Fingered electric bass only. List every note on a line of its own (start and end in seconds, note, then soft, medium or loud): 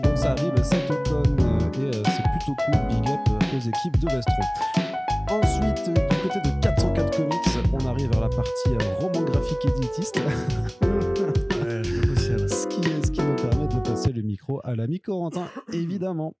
0.04 0.32 B1 loud
1.06 1.33 B1 medium
1.39 1.67 E2 loud
2.74 3.02 A1 loud
5.10 5.26 G#1 medium
5.43 5.71 C#2 loud
6.44 6.72 C#2 medium
6.78 7.06 F#1 loud
7.46 7.79 A#1 loud
7.79 8.07 F#1 medium
8.13 8.41 B1 medium
10.49 10.65 A1 medium
10.83 11.11 F1 medium
11.84 12.12 F1 medium
12.17 12.45 G1 loud
13.52 13.80 G1 medium